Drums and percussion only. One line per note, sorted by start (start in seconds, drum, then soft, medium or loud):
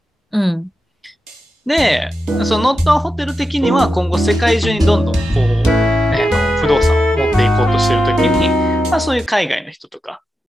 1.26 open hi-hat soft
1.77 closed hi-hat soft
2.11 open hi-hat soft
2.27 open hi-hat soft
2.78 closed hi-hat soft
3.28 open hi-hat soft
3.79 closed hi-hat soft
4.13 open hi-hat soft
4.29 snare soft
4.46 snare soft
4.63 mid tom medium
4.79 snare soft
5.14 kick medium
5.14 crash medium
5.65 kick medium
5.65 ride medium
6.31 open hi-hat soft
6.83 closed hi-hat soft
7.33 open hi-hat soft
7.83 closed hi-hat soft
8.17 open hi-hat soft
8.34 open hi-hat soft
8.85 closed hi-hat soft
9.19 open hi-hat soft